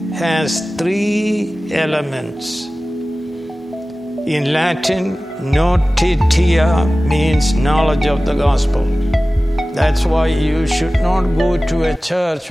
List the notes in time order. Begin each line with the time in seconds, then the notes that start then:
Already playing: F#3 A3 C#4 E4 G#5
0.11 G#4 F#5
0.56 E5
0.80 F#5
1.92 B3 E5
2.37 F#5
2.60 G#5
3.50 F#5
3.73 F#4 E5
4.18 D5
4.40 E5
4.62 F#5
4.85 E5
5.53 F#1 F#3 A3 C#4 E4 A4 F#5
5.75 F#1
5.98 G#5
6.20 C#2 A5
7.11 G#5
7.33 F#1 G#4 F#5
7.78 E5
8.01 F#5
8.46 F#1
9.14 E1 B3 G#4 E5
9.36 E1
9.58 F#5
9.81 G#1 G#5
10.71 F#5
10.94 E1 E5
11.40 D5
11.62 E5
11.84 F#5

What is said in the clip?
has three elements. In Latin, notitia means knowledge of the gospel. That's why you should not go to a church